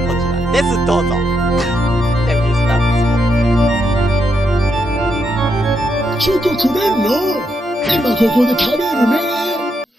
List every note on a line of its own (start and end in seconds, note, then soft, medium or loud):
0.00 1.58 F1 medium
0.00 1.58 F2 medium
0.05 0.17 A#4 medium
0.18 0.31 C5 medium
0.32 0.44 F4 medium
0.45 0.57 C4 medium
0.45 0.57 C5 medium
0.59 0.70 C3 medium
0.59 0.70 A5 medium
0.72 0.83 C4 medium
0.72 0.83 C5 medium
0.85 0.96 F4 medium
0.98 1.09 C4 medium
0.98 1.09 C5 medium
1.11 1.22 A#4 medium
1.24 1.35 C5 medium
1.36 1.48 F4 medium
1.49 1.60 C4 medium
1.49 1.60 C5 medium
1.61 3.64 A#1 medium
1.61 3.64 A#2 medium
1.61 1.73 A#5 loud
1.75 1.87 D4 medium
1.75 1.87 D5 medium
1.88 2.00 F4 medium
2.01 2.13 D4 medium
2.01 2.12 D5 medium
2.14 2.25 C5 medium
2.28 2.39 D5 medium
2.39 2.51 F4 medium
2.53 2.64 D4 medium
2.53 2.64 D5 medium
2.66 2.77 F3 medium
2.66 2.77 A#5 medium
2.79 2.90 D4 medium
2.79 2.90 D5 medium
2.91 3.02 F4 medium
3.03 3.15 D4 medium
3.03 3.15 D5 medium
3.17 3.28 C5 medium
3.30 3.41 D5 medium
3.42 3.54 F4 medium
3.56 3.67 D4 medium
3.56 3.67 D5 medium
3.68 4.68 G1 loud
3.68 4.68 G2 medium
3.68 3.80 A#5 loud
3.82 3.93 D4 medium
3.82 3.93 D5 medium
3.95 4.06 F4 medium
4.07 4.18 D4 medium
4.07 4.18 D5 medium
4.20 4.31 C5 medium
4.32 4.44 D5 medium
4.46 4.57 F4 medium
4.59 4.69 D4 medium
4.59 4.69 D5 medium
4.72 5.21 A1 medium
4.72 5.21 A2 medium
4.72 4.83 A5 loud
4.85 4.96 D4 medium
4.85 4.96 D5 medium
4.97 5.09 F4 medium
5.10 5.21 D4 medium
5.10 5.21 D5 medium
5.23 5.74 A1 medium
5.23 5.74 A2 medium
5.23 5.35 A#5 medium
5.36 5.48 C#4 medium
5.36 5.48 C#5 medium
5.49 5.61 G4 medium
5.62 5.74 C#4 medium
5.62 5.73 C#5 medium
5.75 5.87 D2 medium
5.75 5.87 D3 medium
5.75 5.87 A5 medium
5.89 6.00 D4 medium
5.89 6.00 D5 medium
6.02 6.14 F4 soft
6.15 6.27 D4 soft
6.15 6.27 D5 medium
6.28 6.39 C5 soft
6.41 6.53 D5 medium
6.54 6.66 F4 medium
6.67 6.79 D4 soft
6.67 6.79 D5 medium
6.80 6.93 A3 soft
6.80 6.93 A5 medium
6.93 7.06 D4 soft
6.93 7.06 D5 medium
7.07 7.19 F4 soft
7.20 7.32 D4 soft
7.20 7.32 D5 soft
7.33 7.45 C5 soft
7.47 7.59 D5 medium
7.60 7.72 F4 medium
7.74 7.85 D4 soft
7.74 7.85 D5 medium
7.87 7.98 D2 medium
7.87 7.98 D3 medium
7.87 7.99 F5 medium
8.00 8.12 D4 medium
8.00 8.12 F4 medium
8.13 8.25 D5 medium
8.26 8.38 A5 medium
8.39 8.51 D5 medium
8.52 8.64 D4 medium
8.52 8.64 F4 medium
8.66 8.78 D5 medium
8.80 8.91 A5 medium
8.92 9.03 A3 medium
8.92 9.03 F5 medium
9.05 9.16 D4 medium
9.05 9.16 F4 medium
9.18 9.29 D5 medium
9.30 9.42 A5 medium
9.44 9.55 D5 medium
9.57 9.69 D4 medium
9.57 9.69 F4 medium
9.70 9.82 D5 medium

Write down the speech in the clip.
こちらです、どうぞ。ね、ミスターブスボって。チョコくれんの？今ここで食べるね。